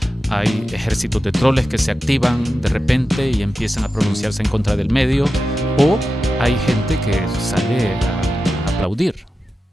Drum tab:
HH |x-x-x-x-x-x-x-x-|x-x-x-x-x-x-x-x-|x-x-x-x-x-x-----|x-x-x-x-x-x-x-x-|
SD |----o-------o-o-|----o-------o---|----o----------o|----oo------o---|
BD |o-o-----o-o---o-|o-------o-o---o-|--o-----o-o-ooo-|o-------o-o---o-|

HH |x-x-x-x-x-x-x-x-|
SD |----o-------o-o-|
BD |o-o-----o-o---o-|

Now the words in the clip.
hay ejércitos de troles que se activan de repente y empiezan a pronunciarse en contra del medio o hay gente que sale a aplaudir.